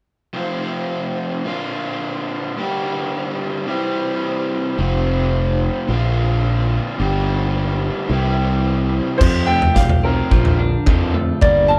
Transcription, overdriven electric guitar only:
0.33 1.44 F2 medium
0.33 1.44 C3 medium
0.33 1.44 F3 medium
0.33 1.45 A3 medium
0.33 1.45 C4 loud
0.33 1.45 F4 loud
1.44 2.54 A#2 medium
1.44 2.55 D3 medium
1.44 2.55 A#3 medium
1.44 2.56 D4 medium
1.44 2.56 F4 medium
2.56 3.66 G2 medium
2.56 3.66 D3 medium
2.56 3.67 G3 medium
2.56 3.67 A#3 medium
2.56 3.67 D4 medium
2.56 3.67 G4 medium
3.67 4.76 C3 medium
3.67 4.77 E3 medium
3.67 4.77 G3 medium
3.67 4.77 C4 medium
3.67 4.78 E4 medium
4.77 5.87 F2 medium
4.77 5.87 C3 medium
4.77 5.87 F3 medium
4.77 5.88 A3 medium
4.77 5.88 C4 loud
4.77 5.88 F4 medium
5.87 6.97 A#2 medium
5.87 6.97 D3 medium
5.87 6.98 A#3 medium
5.87 6.99 D4 medium
5.87 6.99 F4 loud
6.98 8.08 G2 medium
6.98 8.08 D3 loud
6.98 8.09 G3 medium
6.98 8.09 A#3 loud
6.98 8.09 D4 medium
6.98 8.10 G4 loud
8.09 9.19 C3 medium
8.09 9.19 E3 medium
8.09 9.20 G3 medium
8.09 9.20 E4 medium
8.09 9.21 G4 medium
9.20 9.46 F2 medium
9.20 9.47 C3 medium
9.20 9.47 F3 medium
9.50 9.74 F2 medium
9.50 9.74 C3 medium
9.78 10.02 F2 medium
9.78 10.02 C3 medium
10.05 10.31 F2 loud
10.05 10.31 C3 medium
10.05 10.31 F3 loud
10.33 10.58 A#2 medium
10.33 10.59 D3 medium
10.33 10.59 A#3 medium
10.60 10.85 A#2 medium
10.60 10.85 D3 medium
10.88 11.13 A#2 medium
10.88 11.13 D3 medium
10.88 11.14 A#3 medium
11.14 11.40 A#2 medium
11.14 11.40 D3 medium
11.42 11.68 G2 medium
11.42 11.69 D3 medium
11.42 11.69 G3 medium
11.70 11.78 G2 medium
11.70 11.78 D3 medium

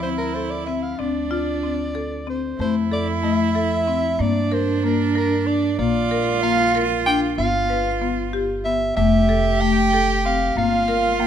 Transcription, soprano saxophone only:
0.03 0.10 C5 medium
0.18 0.35 A#4 medium
0.34 0.52 C5 medium
0.50 0.65 D5 medium
0.66 0.84 E5 medium
0.83 1.01 F5 medium
0.99 2.27 D5 medium
2.29 2.58 C5 medium
2.61 2.75 C5 medium
2.93 3.07 D5 medium
3.24 4.23 E5 loud
4.21 4.55 D5 loud
4.53 4.84 C5 medium
4.86 5.14 A#4 medium
5.17 5.48 A#4 loud
5.47 5.78 D5 medium
5.79 6.39 D5 loud
6.43 6.77 F5 loud
7.06 7.20 G5 loud
7.38 7.98 F5 loud
8.65 8.95 E5 loud
8.97 9.62 E5 loud
9.61 10.25 G5 loud
10.26 10.55 F5 loud
10.58 11.21 F5 loud
11.20 11.26 G5 loud

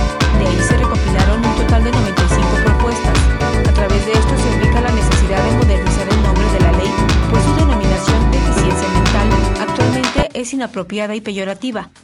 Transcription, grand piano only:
0.00 0.18 A3 medium
0.00 0.18 D4 medium
0.00 0.18 E4 medium
0.00 0.19 F#4 medium
0.00 0.19 D5 medium
0.21 0.67 A3 medium
0.21 0.67 D4 medium
0.21 0.67 E4 medium
0.21 0.68 F#4 medium
0.21 0.68 C5 medium
0.69 1.41 A3 medium
0.69 1.41 D4 medium
0.69 1.41 E4 medium
0.69 1.41 F#4 medium
0.69 1.42 C5 loud
1.43 2.14 A3 medium
1.43 2.15 D4 medium
1.43 2.15 E4 medium
1.43 2.15 F#4 medium
1.43 2.15 D5 medium
2.31 2.64 A3 medium
2.31 2.64 D4 medium
2.31 2.64 E4 medium
2.31 2.64 F#4 medium
2.31 2.64 C5 medium
2.65 3.37 A3 medium
2.65 3.37 B3 medium
2.65 3.37 D4 medium
2.65 3.38 F#4 medium
2.65 3.38 B4 loud
3.40 4.11 A3 medium
3.40 4.12 B3 medium
3.40 4.12 D4 medium
3.40 4.12 F#4 medium
3.40 4.12 D5 medium
4.14 4.60 A3 medium
4.14 4.61 B3 medium
4.14 4.61 D4 medium
4.14 4.61 F#4 medium
4.14 4.61 B4 medium
4.62 5.34 A3 medium
4.62 5.34 B3 medium
4.62 5.34 D4 medium
4.62 5.34 F#4 medium
4.62 5.35 B4 loud
5.36 6.08 A3 medium
5.36 6.08 B3 medium
5.36 6.08 D4 medium
5.36 6.08 F#4 medium
5.36 6.09 D5 medium
6.10 6.57 G3 medium
6.10 6.57 D4 medium
6.10 6.57 E4 medium
6.10 6.58 F#4 medium
6.10 6.58 B4 medium
6.59 7.31 G3 medium
6.59 7.31 D4 medium
6.59 7.31 E4 medium
6.59 7.32 F#4 medium
6.59 7.32 B4 loud
7.33 8.05 G3 medium
7.33 8.05 D4 medium
7.33 8.05 E4 medium
7.33 8.05 F#4 medium
7.33 8.06 D5 medium
8.08 8.54 G3 medium
8.08 8.54 D4 medium
8.08 8.54 E4 medium
8.08 8.54 F#4 medium
8.08 8.55 B4 medium
8.56 9.28 G3 medium
8.56 9.28 D4 medium
8.56 9.28 E4 medium
8.56 9.28 F#4 medium
8.56 9.29 B4 loud
9.30 10.02 G3 medium
9.30 10.02 D4 medium
9.30 10.02 E4 medium
9.30 10.02 F#4 medium
9.30 10.03 D5 medium
10.18 10.23 G3 medium
10.18 10.23 D4 medium
10.18 10.23 E4 medium
10.18 10.23 B4 loud
10.18 10.23 F#5 medium

